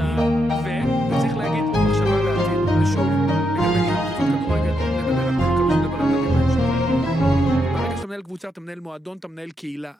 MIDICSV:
0, 0, Header, 1, 11, 480
1, 0, Start_track
1, 0, Key_signature, -4, "major"
1, 0, Tempo, 621118
1, 1349, Time_signature, 6, 3, 24, 8
1, 2295, Tempo, 599401
1, 6348, End_track
2, 0, Start_track
2, 0, Title_t, "Flute section"
2, 0, Program_c, 0, 73
2, 145, Note_on_c, 0, 79, 42
2, 191, Note_off_c, 0, 79, 0
2, 375, Note_on_c, 0, 79, 45
2, 421, Note_off_c, 0, 79, 0
2, 625, Note_on_c, 0, 79, 50
2, 849, Note_off_c, 0, 79, 0
2, 872, Note_on_c, 0, 80, 49
2, 1107, Note_off_c, 0, 80, 0
2, 1113, Note_on_c, 0, 82, 50
2, 1351, Note_off_c, 0, 82, 0
2, 6348, End_track
3, 0, Start_track
3, 0, Title_t, "Violin section"
3, 0, Program_c, 1, 48
3, 139, Note_on_c, 1, 79, 44
3, 143, Note_on_c, 1, 75, 43
3, 201, Note_off_c, 1, 79, 0
3, 204, Note_off_c, 1, 75, 0
3, 384, Note_on_c, 1, 79, 43
3, 389, Note_on_c, 1, 75, 43
3, 446, Note_off_c, 1, 79, 0
3, 451, Note_off_c, 1, 75, 0
3, 614, Note_on_c, 1, 72, 54
3, 843, Note_off_c, 1, 72, 0
3, 868, Note_on_c, 1, 73, 60
3, 870, Note_on_c, 1, 75, 46
3, 871, Note_on_c, 1, 79, 44
3, 930, Note_off_c, 1, 73, 0
3, 932, Note_off_c, 1, 75, 0
3, 933, Note_off_c, 1, 79, 0
3, 1112, Note_on_c, 1, 75, 55
3, 1112, Note_on_c, 1, 79, 39
3, 1116, Note_off_c, 1, 75, 0
3, 1116, Note_on_c, 1, 75, 43
3, 1174, Note_off_c, 1, 79, 0
3, 1178, Note_off_c, 1, 75, 0
3, 1350, Note_on_c, 1, 80, 70
3, 1412, Note_off_c, 1, 80, 0
3, 1592, Note_on_c, 1, 79, 67
3, 1654, Note_off_c, 1, 79, 0
3, 1832, Note_on_c, 1, 77, 71
3, 1893, Note_off_c, 1, 77, 0
3, 2066, Note_on_c, 1, 75, 61
3, 2128, Note_off_c, 1, 75, 0
3, 2297, Note_on_c, 1, 73, 70
3, 2361, Note_off_c, 1, 73, 0
3, 2546, Note_on_c, 1, 75, 60
3, 2610, Note_off_c, 1, 75, 0
3, 2785, Note_on_c, 1, 77, 69
3, 3021, Note_off_c, 1, 77, 0
3, 3034, Note_on_c, 1, 75, 63
3, 3270, Note_off_c, 1, 75, 0
3, 3271, Note_on_c, 1, 73, 65
3, 3335, Note_off_c, 1, 73, 0
3, 3513, Note_on_c, 1, 68, 56
3, 3577, Note_off_c, 1, 68, 0
3, 3756, Note_on_c, 1, 70, 65
3, 3820, Note_off_c, 1, 70, 0
3, 3998, Note_on_c, 1, 72, 57
3, 4229, Note_off_c, 1, 72, 0
3, 4234, Note_on_c, 1, 77, 63
3, 4298, Note_off_c, 1, 77, 0
3, 4482, Note_on_c, 1, 75, 63
3, 4546, Note_off_c, 1, 75, 0
3, 4724, Note_on_c, 1, 73, 64
3, 4953, Note_off_c, 1, 73, 0
3, 4961, Note_on_c, 1, 72, 57
3, 5195, Note_off_c, 1, 72, 0
3, 5199, Note_on_c, 1, 70, 62
3, 5432, Note_off_c, 1, 70, 0
3, 5432, Note_on_c, 1, 72, 56
3, 5544, Note_on_c, 1, 76, 61
3, 5549, Note_off_c, 1, 72, 0
3, 5664, Note_off_c, 1, 76, 0
3, 5669, Note_on_c, 1, 73, 64
3, 5897, Note_on_c, 1, 72, 57
3, 5899, Note_off_c, 1, 73, 0
3, 5961, Note_off_c, 1, 72, 0
3, 6136, Note_on_c, 1, 70, 58
3, 6200, Note_off_c, 1, 70, 0
3, 6348, End_track
4, 0, Start_track
4, 0, Title_t, "Violin section"
4, 0, Program_c, 2, 48
4, 133, Note_on_c, 2, 82, 44
4, 195, Note_off_c, 2, 82, 0
4, 383, Note_on_c, 2, 82, 44
4, 445, Note_off_c, 2, 82, 0
4, 872, Note_on_c, 2, 82, 41
4, 934, Note_off_c, 2, 82, 0
4, 1103, Note_on_c, 2, 82, 43
4, 1165, Note_off_c, 2, 82, 0
4, 1340, Note_on_c, 2, 72, 68
4, 2024, Note_off_c, 2, 72, 0
4, 2047, Note_on_c, 2, 70, 56
4, 2760, Note_off_c, 2, 70, 0
4, 2778, Note_on_c, 2, 68, 59
4, 3490, Note_off_c, 2, 68, 0
4, 3501, Note_on_c, 2, 72, 67
4, 4226, Note_off_c, 2, 72, 0
4, 4236, Note_on_c, 2, 68, 54
4, 4941, Note_off_c, 2, 68, 0
4, 4946, Note_on_c, 2, 72, 61
4, 5661, Note_on_c, 2, 68, 65
4, 5662, Note_off_c, 2, 72, 0
4, 6348, Note_off_c, 2, 68, 0
4, 6348, End_track
5, 0, Start_track
5, 0, Title_t, "Harp"
5, 0, Program_c, 3, 46
5, 0, Note_on_c, 3, 51, 49
5, 0, Note_on_c, 3, 70, 42
5, 133, Note_on_c, 3, 63, 35
5, 370, Note_off_c, 3, 70, 0
5, 379, Note_on_c, 3, 70, 41
5, 623, Note_on_c, 3, 67, 42
5, 858, Note_off_c, 3, 70, 0
5, 868, Note_on_c, 3, 70, 38
5, 1096, Note_off_c, 3, 63, 0
5, 1106, Note_on_c, 3, 63, 39
5, 1352, Note_on_c, 3, 44, 57
5, 1366, Note_off_c, 3, 51, 0
5, 1368, Note_off_c, 3, 67, 0
5, 1369, Note_off_c, 3, 70, 0
5, 1590, Note_on_c, 3, 56, 44
5, 1812, Note_off_c, 3, 63, 0
5, 1821, Note_on_c, 3, 63, 44
5, 1825, Note_on_c, 3, 72, 46
5, 2060, Note_on_c, 3, 43, 55
5, 2079, Note_off_c, 3, 72, 0
5, 2080, Note_off_c, 3, 44, 0
5, 2080, Note_off_c, 3, 56, 0
5, 2297, Note_on_c, 3, 58, 46
5, 2535, Note_off_c, 3, 63, 0
5, 2542, Note_on_c, 3, 63, 42
5, 2549, Note_on_c, 3, 73, 46
5, 2785, Note_on_c, 3, 44, 55
5, 2801, Note_off_c, 3, 43, 0
5, 2801, Note_off_c, 3, 58, 0
5, 2805, Note_off_c, 3, 73, 0
5, 3026, Note_on_c, 3, 56, 42
5, 3268, Note_on_c, 3, 72, 45
5, 3507, Note_on_c, 3, 68, 47
5, 3735, Note_off_c, 3, 72, 0
5, 3745, Note_on_c, 3, 72, 44
5, 3978, Note_off_c, 3, 63, 0
5, 3987, Note_on_c, 3, 63, 44
5, 4230, Note_on_c, 3, 41, 57
5, 4250, Note_off_c, 3, 44, 0
5, 4464, Note_off_c, 3, 56, 0
5, 4474, Note_on_c, 3, 56, 40
5, 4702, Note_off_c, 3, 63, 0
5, 4705, Note_off_c, 3, 72, 0
5, 4712, Note_on_c, 3, 63, 43
5, 4715, Note_on_c, 3, 72, 48
5, 4955, Note_on_c, 3, 40, 51
5, 4971, Note_off_c, 3, 41, 0
5, 4971, Note_off_c, 3, 63, 0
5, 4972, Note_off_c, 3, 68, 0
5, 4973, Note_off_c, 3, 56, 0
5, 5195, Note_on_c, 3, 58, 42
5, 5426, Note_off_c, 3, 72, 0
5, 5431, Note_on_c, 3, 67, 43
5, 5436, Note_on_c, 3, 72, 42
5, 5672, Note_on_c, 3, 41, 59
5, 5686, Note_off_c, 3, 40, 0
5, 5686, Note_off_c, 3, 58, 0
5, 5686, Note_off_c, 3, 67, 0
5, 5909, Note_on_c, 3, 56, 43
5, 6133, Note_off_c, 3, 72, 0
5, 6143, Note_on_c, 3, 72, 48
5, 6348, Note_off_c, 3, 41, 0
5, 6348, Note_off_c, 3, 56, 0
5, 6348, Note_off_c, 3, 72, 0
5, 6348, End_track
6, 0, Start_track
6, 0, Title_t, "Clarinet"
6, 0, Program_c, 4, 71
6, 130, Note_on_c, 4, 75, 47
6, 219, Note_off_c, 4, 75, 0
6, 376, Note_on_c, 4, 75, 38
6, 464, Note_off_c, 4, 75, 0
6, 618, Note_on_c, 4, 60, 61
6, 728, Note_off_c, 4, 60, 0
6, 854, Note_on_c, 4, 61, 57
6, 966, Note_off_c, 4, 61, 0
6, 1101, Note_on_c, 4, 63, 62
6, 1211, Note_off_c, 4, 63, 0
6, 1347, Note_on_c, 4, 68, 81
6, 1586, Note_on_c, 4, 67, 86
6, 1597, Note_off_c, 4, 68, 0
6, 1823, Note_on_c, 4, 65, 75
6, 1835, Note_off_c, 4, 67, 0
6, 2059, Note_off_c, 4, 65, 0
6, 2063, Note_on_c, 4, 63, 79
6, 2287, Note_off_c, 4, 63, 0
6, 2292, Note_on_c, 4, 61, 72
6, 2532, Note_off_c, 4, 61, 0
6, 2544, Note_on_c, 4, 63, 79
6, 2779, Note_off_c, 4, 63, 0
6, 2784, Note_on_c, 4, 65, 80
6, 2892, Note_off_c, 4, 65, 0
6, 3033, Note_on_c, 4, 63, 77
6, 3139, Note_off_c, 4, 63, 0
6, 3266, Note_on_c, 4, 61, 68
6, 3374, Note_off_c, 4, 61, 0
6, 3512, Note_on_c, 4, 56, 68
6, 3619, Note_off_c, 4, 56, 0
6, 3749, Note_on_c, 4, 58, 61
6, 3984, Note_off_c, 4, 58, 0
6, 3997, Note_on_c, 4, 60, 74
6, 4229, Note_off_c, 4, 60, 0
6, 4240, Note_on_c, 4, 65, 83
6, 4469, Note_off_c, 4, 65, 0
6, 4474, Note_on_c, 4, 63, 74
6, 4581, Note_off_c, 4, 63, 0
6, 4710, Note_on_c, 4, 61, 67
6, 4818, Note_off_c, 4, 61, 0
6, 4953, Note_on_c, 4, 60, 76
6, 5190, Note_on_c, 4, 58, 72
6, 5202, Note_off_c, 4, 60, 0
6, 5424, Note_off_c, 4, 58, 0
6, 5429, Note_on_c, 4, 60, 67
6, 5545, Note_off_c, 4, 60, 0
6, 5570, Note_on_c, 4, 64, 70
6, 5618, Note_off_c, 4, 64, 0
6, 5679, Note_on_c, 4, 61, 75
6, 5782, Note_off_c, 4, 61, 0
6, 5907, Note_on_c, 4, 60, 75
6, 6012, Note_off_c, 4, 60, 0
6, 6146, Note_on_c, 4, 58, 64
6, 6250, Note_off_c, 4, 58, 0
6, 6348, End_track
7, 0, Start_track
7, 0, Title_t, "French horn section"
7, 0, Program_c, 5, 60
7, 619, Note_on_c, 5, 60, 56
7, 846, Note_off_c, 5, 60, 0
7, 870, Note_on_c, 5, 61, 56
7, 978, Note_off_c, 5, 61, 0
7, 1101, Note_on_c, 5, 63, 59
7, 1338, Note_on_c, 5, 68, 71
7, 1340, Note_off_c, 5, 63, 0
7, 1447, Note_off_c, 5, 68, 0
7, 1578, Note_on_c, 5, 67, 69
7, 1686, Note_off_c, 5, 67, 0
7, 1822, Note_on_c, 5, 65, 68
7, 2054, Note_off_c, 5, 65, 0
7, 2058, Note_on_c, 5, 63, 62
7, 2164, Note_off_c, 5, 63, 0
7, 2299, Note_on_c, 5, 61, 64
7, 2407, Note_off_c, 5, 61, 0
7, 2555, Note_on_c, 5, 63, 63
7, 2661, Note_off_c, 5, 63, 0
7, 2790, Note_on_c, 5, 65, 64
7, 2897, Note_off_c, 5, 65, 0
7, 3025, Note_on_c, 5, 63, 59
7, 3133, Note_off_c, 5, 63, 0
7, 3259, Note_on_c, 5, 61, 65
7, 3369, Note_off_c, 5, 61, 0
7, 3505, Note_on_c, 5, 56, 59
7, 3614, Note_off_c, 5, 56, 0
7, 3751, Note_on_c, 5, 58, 58
7, 3859, Note_off_c, 5, 58, 0
7, 3978, Note_on_c, 5, 60, 63
7, 4089, Note_off_c, 5, 60, 0
7, 4222, Note_on_c, 5, 65, 64
7, 4332, Note_off_c, 5, 65, 0
7, 4470, Note_on_c, 5, 63, 62
7, 4706, Note_off_c, 5, 63, 0
7, 4722, Note_on_c, 5, 61, 61
7, 4828, Note_off_c, 5, 61, 0
7, 4957, Note_on_c, 5, 60, 54
7, 5063, Note_off_c, 5, 60, 0
7, 5179, Note_on_c, 5, 58, 55
7, 5288, Note_off_c, 5, 58, 0
7, 5425, Note_on_c, 5, 60, 63
7, 5479, Note_off_c, 5, 60, 0
7, 5534, Note_on_c, 5, 64, 55
7, 5590, Note_off_c, 5, 64, 0
7, 5660, Note_on_c, 5, 61, 65
7, 5891, Note_on_c, 5, 60, 57
7, 5894, Note_off_c, 5, 61, 0
7, 6000, Note_off_c, 5, 60, 0
7, 6141, Note_on_c, 5, 58, 60
7, 6348, Note_off_c, 5, 58, 0
7, 6348, End_track
8, 0, Start_track
8, 0, Title_t, "Viola section"
8, 0, Program_c, 6, 48
8, 0, Note_on_c, 6, 58, 63
8, 1078, Note_off_c, 6, 58, 0
8, 1824, Note_on_c, 6, 63, 60
8, 1826, Note_on_c, 6, 60, 57
8, 1999, Note_off_c, 6, 63, 0
8, 2000, Note_off_c, 6, 60, 0
8, 2539, Note_on_c, 6, 61, 54
8, 2541, Note_on_c, 6, 63, 50
8, 2719, Note_off_c, 6, 61, 0
8, 2720, Note_off_c, 6, 63, 0
8, 3263, Note_on_c, 6, 60, 55
8, 3263, Note_on_c, 6, 63, 58
8, 3443, Note_off_c, 6, 60, 0
8, 3443, Note_off_c, 6, 63, 0
8, 3981, Note_on_c, 6, 60, 51
8, 3984, Note_on_c, 6, 63, 50
8, 4164, Note_off_c, 6, 60, 0
8, 4165, Note_off_c, 6, 63, 0
8, 4710, Note_on_c, 6, 63, 54
8, 4712, Note_on_c, 6, 56, 56
8, 4889, Note_off_c, 6, 63, 0
8, 4891, Note_off_c, 6, 56, 0
8, 5426, Note_on_c, 6, 58, 55
8, 5426, Note_on_c, 6, 67, 50
8, 5603, Note_off_c, 6, 67, 0
8, 5604, Note_off_c, 6, 58, 0
8, 6146, Note_on_c, 6, 65, 55
8, 6148, Note_on_c, 6, 56, 57
8, 6318, Note_off_c, 6, 65, 0
8, 6319, Note_off_c, 6, 56, 0
8, 6348, End_track
9, 0, Start_track
9, 0, Title_t, "Bassoon"
9, 0, Program_c, 7, 70
9, 135, Note_on_c, 7, 58, 43
9, 223, Note_off_c, 7, 58, 0
9, 382, Note_on_c, 7, 58, 42
9, 469, Note_off_c, 7, 58, 0
9, 862, Note_on_c, 7, 58, 41
9, 950, Note_off_c, 7, 58, 0
9, 1104, Note_on_c, 7, 58, 40
9, 1192, Note_off_c, 7, 58, 0
9, 6348, End_track
10, 0, Start_track
10, 0, Title_t, "Cello section"
10, 0, Program_c, 8, 48
10, 0, Note_on_c, 8, 51, 65
10, 482, Note_off_c, 8, 51, 0
10, 620, Note_on_c, 8, 46, 54
10, 620, Note_on_c, 8, 48, 49
10, 682, Note_off_c, 8, 48, 0
10, 862, Note_on_c, 8, 49, 55
10, 923, Note_off_c, 8, 49, 0
10, 1104, Note_on_c, 8, 51, 58
10, 1209, Note_off_c, 8, 46, 0
10, 1342, Note_off_c, 8, 51, 0
10, 1345, Note_on_c, 8, 56, 77
10, 1407, Note_off_c, 8, 56, 0
10, 1587, Note_on_c, 8, 55, 64
10, 1649, Note_off_c, 8, 55, 0
10, 1819, Note_on_c, 8, 53, 61
10, 1881, Note_off_c, 8, 53, 0
10, 2058, Note_on_c, 8, 51, 61
10, 2289, Note_off_c, 8, 51, 0
10, 2295, Note_on_c, 8, 49, 57
10, 2533, Note_off_c, 8, 49, 0
10, 2534, Note_on_c, 8, 51, 63
10, 2598, Note_off_c, 8, 51, 0
10, 2782, Note_on_c, 8, 53, 70
10, 3019, Note_off_c, 8, 53, 0
10, 3022, Note_on_c, 8, 51, 64
10, 3086, Note_off_c, 8, 51, 0
10, 3264, Note_on_c, 8, 49, 58
10, 3328, Note_off_c, 8, 49, 0
10, 3503, Note_on_c, 8, 44, 51
10, 3740, Note_off_c, 8, 44, 0
10, 3743, Note_on_c, 8, 46, 62
10, 3807, Note_off_c, 8, 46, 0
10, 3980, Note_on_c, 8, 48, 60
10, 4220, Note_off_c, 8, 48, 0
10, 4225, Note_on_c, 8, 53, 71
10, 4289, Note_off_c, 8, 53, 0
10, 4461, Note_on_c, 8, 51, 64
10, 4525, Note_off_c, 8, 51, 0
10, 4710, Note_on_c, 8, 49, 58
10, 4946, Note_off_c, 8, 49, 0
10, 4954, Note_on_c, 8, 48, 56
10, 5018, Note_off_c, 8, 48, 0
10, 5189, Note_on_c, 8, 46, 56
10, 5422, Note_off_c, 8, 46, 0
10, 5425, Note_on_c, 8, 48, 60
10, 5473, Note_off_c, 8, 48, 0
10, 5547, Note_on_c, 8, 52, 60
10, 5663, Note_off_c, 8, 52, 0
10, 5666, Note_on_c, 8, 49, 64
10, 5901, Note_on_c, 8, 48, 62
10, 5902, Note_off_c, 8, 49, 0
10, 6132, Note_off_c, 8, 48, 0
10, 6135, Note_on_c, 8, 46, 61
10, 6199, Note_off_c, 8, 46, 0
10, 6348, End_track
11, 0, Start_track
11, 0, Title_t, "Double bass section"
11, 0, Program_c, 10, 48
11, 0, Note_on_c, 10, 39, 57
11, 482, Note_off_c, 10, 39, 0
11, 623, Note_on_c, 10, 34, 52
11, 1210, Note_off_c, 10, 34, 0
11, 1351, Note_on_c, 10, 32, 66
11, 1923, Note_off_c, 10, 32, 0
11, 2062, Note_on_c, 10, 31, 65
11, 2641, Note_off_c, 10, 31, 0
11, 2783, Note_on_c, 10, 32, 62
11, 3366, Note_off_c, 10, 32, 0
11, 3505, Note_on_c, 10, 39, 64
11, 4087, Note_off_c, 10, 39, 0
11, 4232, Note_on_c, 10, 29, 61
11, 4814, Note_off_c, 10, 29, 0
11, 4954, Note_on_c, 10, 28, 67
11, 5527, Note_off_c, 10, 28, 0
11, 5665, Note_on_c, 10, 29, 67
11, 6235, Note_off_c, 10, 29, 0
11, 6348, End_track
0, 0, End_of_file